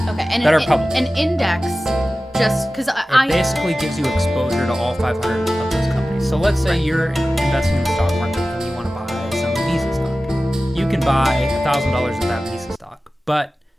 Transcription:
Already playing: upright bass F2, nylon-string guitar D3 A3 C4 F4, grand piano A5
0.19 grand piano G5, maracas
0.42 nylon-string guitar D3 A3 C4 F4, grand piano F5, maracas
0.66 upright bass C2, nylon-string guitar A3 C4 F4, grand piano E5, maracas
0.78 upright bass F2
0.91 grand piano D5, muted nylon-string guitar stroke, maracas
1.14 grand piano E5, maracas
1.38 nylon-string guitar D3 A3 C4 F4, grand piano F5, maracas
1.62 nylon-string guitar A3 C4 F4, grand piano G5, maracas
1.86 upright bass C2, nylon-string guitar G3 A#3 C4, grand piano C5 E5 G5, maracas
2.35 upright bass C2, nylon-string guitar G3 A#3 C4, grand piano C5 E5 G5, maracas
3.30 upright bass C2, nylon-string guitar G3 A#3 C4, cuban tres A3, grand piano C5 E5 G5, maracas
3.56 cuban tres D4
3.78 upright bass F2, nylon-string guitar D3 A3 C4 F4, cuban tres D4, maracas
4.03 grand piano A3 A4 C5, cuban tres D4, maracas
4.15 upright bass F2
4.26 nylon-string guitar D3 A3 C4 F4, maracas
4.50 upright bass F2, grand piano F3 F4 F5, nylon-string guitar A3 C4 F4, cuban tres C4, maracas
4.74 muted nylon-string guitar stroke, maracas
4.98 upright bass F2, grand piano A3 A4 C5, maracas
5.22 nylon-string guitar D3 A3 C4 F4, cuban tres A3, grand piano A3 A4 C5, maracas
5.46 cuban tres A3, nylon-string guitar A3 C4 F4, maracas
5.70 upright bass C2, nylon-string guitar C3 E3 A#3 C4 E4, grand piano E3 E4 E5, cuban tres A#3, maracas
5.95 grand piano G3 G4 A#4, maracas
6.07 upright bass C2
6.19 nylon-string guitar E3 A#3 C4 E4, maracas
6.43 upright bass C2, nylon-string guitar E3 A#3 C4 E4, grand piano G3 G4 A#4, maracas
6.66 muted nylon-string guitar stroke, maracas
6.91 upright bass C2, grand piano E3 E4 E5, maracas
7.14 nylon-string guitar C3 E3 A#3 C4 E4, grand piano E3 E4 E5, cuban tres A#3, maracas
7.37 grand piano F3 F4 F5, nylon-string guitar A#3 C4 E4, cuban tres D4, maracas
7.62 upright bass F2, nylon-string guitar D3 A3 C4 F4, maracas
7.85 grand piano A3 A4 C5, cuban tres D4, maracas
7.99 upright bass F2
8.09 nylon-string guitar D3 A3 C4, cuban tres D4
8.13 nylon-string guitar F4, maracas
8.33 upright bass F2, grand piano F3 F4 F5, nylon-string guitar A3 C4 F4, cuban tres C4, maracas
8.60 muted nylon-string guitar stroke, maracas
8.84 upright bass F2, grand piano A3 A4 C5, maracas
9.08 nylon-string guitar D3 A3 C4 F4, grand piano A3 A4 C5, cuban tres C4, maracas
9.32 nylon-string guitar A3 C4 F4, cuban tres D4, maracas
9.56 upright bass C2, nylon-string guitar C3 E3 A#3 C4 E4, grand piano E3 E4 E5, cuban tres E4, maracas
9.81 grand piano G3 G4 A#4, maracas
9.92 upright bass C2
10.05 nylon-string guitar E3 A#3 C4 E4, maracas
10.28 upright bass C2, nylon-string guitar E3 A#3 C4 E4, grand piano G3 G4 A#4, maracas
10.53 muted nylon-string guitar stroke, maracas
10.77 upright bass C2, grand piano E3 E4 E5, maracas
11.00 nylon-string guitar C3 E3 A#3 C4 E4, grand piano E3 E4 E5, cuban tres A#3, maracas
11.25 grand piano F3 F4 F5, nylon-string guitar A#3 C4 E4, cuban tres D4, maracas
11.49 upright bass F2, nylon-string guitar D3 A3 C4 F4, maracas
11.72 grand piano A3 A4 C5, cuban tres D4, maracas
11.85 upright bass F2
11.96 nylon-string guitar D3 A3 C4 F4, maracas
12.21 upright bass F2, grand piano F3 F4 F5, nylon-string guitar A3 C4 F4, cuban tres C4, maracas
12.45 muted nylon-string guitar stroke, maracas
12.69 upright bass F2, grand piano A3 A4 C5, maracas

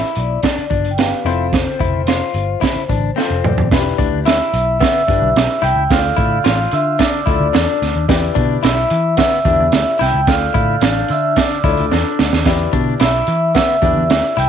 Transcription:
Already playing: clean electric guitar E4, vibraphone E5
0.15 picked electric bass B1, vibraphone D5, closed hi-hat
0.43 clean electric guitar D4, vibraphone D5, kick, snare, closed hi-hat
0.58 muted picked electric bass stroke, closed hi-hat
0.70 picked electric bass G1, clean electric guitar D4, kick, closed hi-hat
0.85 closed hi-hat
0.91 vibraphone G5
0.98 upright piano B3 D4 G4 B4, vibraphone F5, snare, closed hi-hat
1.25 picked electric bass F1, upright piano C4 F4 A4 C5, clean electric guitar E4, closed hi-hat
1.53 vibraphone C5, kick, snare, closed hi-hat
1.80 picked electric bass F1, clean electric guitar E4, kick, closed hi-hat
2.07 clean electric guitar F4, snare, closed hi-hat
2.34 picked electric bass G1, closed hi-hat
2.61 clean electric guitar E4, kick, snare, closed hi-hat
2.76 muted picked electric bass stroke
2.89 picked electric bass A1, clean electric guitar D4, upright piano A5, kick, closed hi-hat
3.16 clean electric guitar C4, upright piano C4 F4 A4 C5 F5, snare
3.30 picked electric bass F1
3.44 picked electric bass E1, upright piano D5, mid tom
3.58 picked electric bass D#1, floor tom
3.71 picked electric bass E1, upright piano D4 E4 F4 B4, kick, snare, closed hi-hat
3.79 upright piano G4
3.98 picked electric bass D2, clean electric guitar D4, kick, closed hi-hat
4.26 clean electric guitar E4, vibraphone E5, glockenspiel E6, snare, closed hi-hat
4.54 picked electric bass B1, closed hi-hat
4.80 clean electric guitar B3, vibraphone E5, glockenspiel E6, kick, snare, closed hi-hat
4.95 closed hi-hat
5.08 picked electric bass G1, clean electric guitar D4, upright piano D4 E4 G4 B4, kick, closed hi-hat
5.22 picked electric bass B1
5.36 picked electric bass B1, snare, closed hi-hat
5.62 picked electric bass C2, clean electric guitar E4, vibraphone G5, glockenspiel G6, closed hi-hat
5.76 picked electric bass C#2
5.89 picked electric bass D2, upright piano D4 F4 A4 C5, vibraphone F5, glockenspiel F6, kick, snare, closed hi-hat
5.98 upright piano D5
6.17 picked electric bass A2, clean electric guitar E4, kick, closed hi-hat
6.44 picked electric bass A1, clean electric guitar F4, snare, closed hi-hat
6.71 picked electric bass D3, vibraphone E5, glockenspiel E6, closed hi-hat
6.99 clean electric guitar D4, vibraphone D5, glockenspiel D6, kick, snare, closed hi-hat
7.26 picked electric bass D2, upright piano D4 F4 A4 D5, clean electric guitar E4, kick, closed hi-hat
7.40 picked electric bass D2
7.53 picked electric bass E2, clean electric guitar D4, snare, closed hi-hat
7.82 picked electric bass D2, snare, closed hi-hat
7.96 picked electric bass D#2
8.08 picked electric bass E2, upright piano E4 G4 B4 D5, kick, snare, closed hi-hat
8.35 picked electric bass B2, clean electric guitar D4, kick, closed hi-hat
8.63 picked electric bass B1, clean electric guitar E4, vibraphone E5, glockenspiel E6, snare, closed hi-hat
8.90 picked electric bass E3, closed hi-hat
9.17 clean electric guitar B3, vibraphone E5, glockenspiel E6, kick, snare, closed hi-hat
9.32 closed hi-hat
9.45 picked electric bass E2, clean electric guitar D4, upright piano E4 G4 B4 D5, kick, closed hi-hat
9.60 picked electric bass E2
9.72 picked electric bass D2, snare, closed hi-hat
9.99 picked electric bass C2, clean electric guitar E4, vibraphone G5, glockenspiel G6, snare, closed hi-hat
10.14 picked electric bass C#2
10.27 picked electric bass D2, upright piano D4 F4 A4 D5, vibraphone F5, glockenspiel F6, kick, snare, closed hi-hat
10.54 picked electric bass A2, clean electric guitar E4, kick, closed hi-hat
10.81 picked electric bass A1, clean electric guitar D4, snare, closed hi-hat
11.08 picked electric bass D3, vibraphone E5, glockenspiel E6, closed hi-hat
11.36 clean electric guitar D4, vibraphone D5, glockenspiel D6, kick, snare, closed hi-hat
11.50 closed hi-hat
11.64 picked electric bass D2, upright piano D4 F4 A4 C#5, clean electric guitar E4, kick, closed hi-hat
11.72 upright piano D5
11.77 picked electric bass D2, closed hi-hat
11.92 picked electric bass E2, clean electric guitar D4, snare
12.19 picked electric bass D2, snare
12.33 picked electric bass D#2, snare
12.45 picked electric bass E2, upright piano E4 G4 B4 D5, kick, snare, closed hi-hat
12.73 picked electric bass B2, clean electric guitar D4, kick, closed hi-hat
13.00 picked electric bass B1, clean electric guitar E4, vibraphone E5, glockenspiel E6, snare, closed hi-hat
13.27 picked electric bass E3, closed hi-hat
13.55 clean electric guitar B3, vibraphone E5, glockenspiel E6, kick, snare, closed hi-hat
13.82 picked electric bass E2, clean electric guitar D4, upright piano E4 G4 B4 D5, kick, closed hi-hat
13.96 picked electric bass E2
14.10 picked electric bass D2, snare, closed hi-hat
14.37 picked electric bass C2, clean electric guitar E4, vibraphone G5, glockenspiel G6, closed hi-hat

